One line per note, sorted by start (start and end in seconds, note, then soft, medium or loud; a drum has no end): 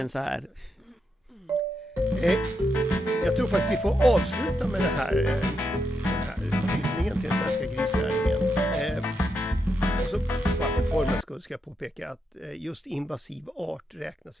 1.49 1.93 D5 medium
1.96 2.47 A1 medium
1.96 2.26 C5 medium
1.96 long guiro medium
2.12 high conga medium
2.28 2.45 A3 medium
2.28 2.45 C4 medium
2.28 2.45 E4 medium
2.28 2.57 A4 medium
2.28 high conga medium
2.28 short guiro medium
2.44 short guiro medium
2.59 2.85 C2 medium
2.59 2.75 G4 medium
2.59 long guiro medium
2.75 2.81 A3 medium
2.75 2.81 C4 soft
2.75 2.81 E4 medium
2.75 3.04 A4 medium
2.91 3.16 E2 medium
2.91 2.96 A3 medium
2.91 2.97 C4 medium
2.91 2.97 E4 medium
2.91 high conga medium
2.91 short guiro medium
3.06 3.23 A3 medium
3.06 3.23 C4 soft
3.06 3.24 E4 medium
3.06 3.22 A4 medium
3.06 short guiro medium
3.22 3.73 A1 medium
3.22 3.51 C5 medium
3.22 long guiro medium
3.38 high conga medium
3.53 3.70 A3 medium
3.53 3.71 C4 medium
3.53 3.71 E4 medium
3.53 3.68 D5 medium
3.53 high conga medium
3.53 short guiro medium
3.68 3.98 E5 medium
3.68 short guiro medium
3.85 4.11 C2 medium
3.85 long guiro medium
4.00 4.06 A3 medium
4.00 4.07 C4 soft
4.00 4.07 E4 medium
4.00 4.44 D5 medium
4.16 4.42 E2 medium
4.16 4.22 A3 medium
4.16 4.22 C4 medium
4.16 4.23 E4 medium
4.16 high conga medium
4.16 short guiro medium
4.32 4.48 A3 medium
4.32 4.48 C4 soft
4.32 4.49 E4 medium
4.32 short guiro medium
4.46 4.99 E1 medium
4.46 4.80 B4 medium
4.46 long guiro medium
4.64 high conga medium
4.79 4.96 G#3 medium
4.79 4.97 B3 medium
4.79 4.97 E4 medium
4.79 5.08 G#4 medium
4.79 high conga medium
4.79 short guiro medium
4.96 short guiro medium
5.10 5.36 G#1 medium
5.10 5.70 G4 medium
5.10 long guiro medium
5.26 5.32 G#3 medium
5.26 5.32 B3 medium
5.26 5.33 D4 medium
5.42 5.68 B1 medium
5.42 5.48 G#3 medium
5.42 5.48 B3 medium
5.42 5.48 E4 medium
5.42 high conga medium
5.42 short guiro medium
5.58 5.75 G#3 medium
5.58 5.75 B3 medium
5.58 5.75 E4 medium
5.58 short guiro medium
5.73 6.24 E1 medium
5.73 6.64 G#4 medium
5.73 long guiro medium
6.05 6.22 G#3 medium
6.05 6.22 B3 medium
6.05 6.22 E4 medium
6.05 high conga medium
6.05 short guiro medium
6.21 short guiro medium
6.37 6.62 G#1 medium
6.37 long guiro medium
6.52 6.58 G#3 medium
6.52 6.58 B3 medium
6.52 6.58 E4 medium
6.52 high conga medium
6.63 high conga medium
6.68 6.93 B1 medium
6.68 6.74 G#3 medium
6.68 6.74 B3 medium
6.68 6.74 E4 medium
6.68 short guiro medium
6.74 low conga medium
6.83 6.99 G#3 medium
6.83 7.00 B3 medium
6.83 7.00 E4 medium
6.83 low conga medium
6.83 short guiro medium
7.00 7.50 A1 medium
7.00 bombo low medium
7.00 long guiro medium
7.16 high conga medium
7.30 7.47 A3 medium
7.30 7.47 C4 medium
7.30 7.48 E4 medium
7.30 bombo rim medium
7.30 high conga medium
7.30 short guiro medium
7.46 7.76 C5 medium
7.46 short guiro medium
7.63 7.88 A1 medium
7.63 long guiro medium
7.77 7.83 A3 medium
7.77 7.84 C4 medium
7.77 7.84 D4 medium
7.77 7.92 C5 medium
7.94 8.19 A1 medium
7.94 7.99 A3 medium
7.94 8.00 C4 medium
7.94 8.00 E4 medium
7.94 8.09 A4 medium
7.94 bombo low medium
7.94 bombo rim medium
7.94 high conga medium
7.94 short guiro medium
8.09 8.26 A3 medium
8.09 8.26 C4 soft
8.09 8.27 D4 medium
8.09 8.24 A4 medium
8.09 short guiro medium
8.25 8.76 A1 medium
8.25 8.40 C5 medium
8.25 bombo low medium
8.25 long guiro medium
8.41 8.56 C5 medium
8.41 high conga medium
8.56 8.73 A3 medium
8.56 8.73 C4 medium
8.56 8.74 E4 medium
8.56 8.71 D5 medium
8.56 bombo rim medium
8.56 high conga medium
8.56 short guiro medium
8.72 9.31 E5 medium
8.72 short guiro medium
8.88 9.13 A1 medium
8.88 long guiro medium
9.03 9.09 A3 medium
9.03 9.09 C4 medium
9.03 9.10 E4 medium
9.03 bombo rim medium
9.19 9.45 A1 medium
9.19 9.25 A3 medium
9.19 9.25 C4 medium
9.19 9.25 E4 medium
9.19 bombo low medium
9.19 bombo rim medium
9.19 high conga medium
9.19 short guiro medium
9.35 9.51 A3 medium
9.35 9.51 C4 medium
9.35 9.51 E4 medium
9.35 short guiro medium
9.51 10.02 E1 medium
9.51 bombo low medium
9.51 long guiro medium
9.67 high conga medium
9.82 9.99 G#3 medium
9.82 9.99 B3 medium
9.82 9.99 E4 medium
9.82 bombo rim medium
9.82 high conga medium
9.82 short guiro medium
9.98 10.29 B4 medium
9.98 short guiro medium
10.14 10.39 E1 medium
10.14 long guiro medium
10.29 10.35 G#3 medium
10.29 10.35 B3 medium
10.29 10.35 E4 medium
10.29 10.44 B4 medium
10.29 bombo rim medium
10.45 10.71 E1 medium
10.45 10.51 G#3 medium
10.45 10.51 B3 medium
10.45 10.51 E4 medium
10.45 10.59 G#4 medium
10.45 bombo low medium
10.45 bombo rim medium
10.45 high conga medium
10.45 short guiro medium
10.60 10.77 G#3 medium
10.60 10.78 B3 medium
10.60 10.78 E4 medium
10.60 10.68 G#4 medium
10.60 short guiro medium
10.76 11.21 E1 medium
10.76 10.83 B4 medium
10.76 bombo low medium
10.76 long guiro medium
10.91 11.21 E5 loud
11.08 11.21 G#3 medium
11.08 11.21 B3 medium
11.08 11.21 D4 medium
11.08 bombo rim medium
11.08 high conga medium
11.08 short guiro medium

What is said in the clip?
än så här Eh, jag tror faktiskt vi får avsluta med det här, eh, den här hyllningen till den svenska grisnäringen. Eh, och så bara för formens skull ska jag påpeka att eh, just invasiv art räknas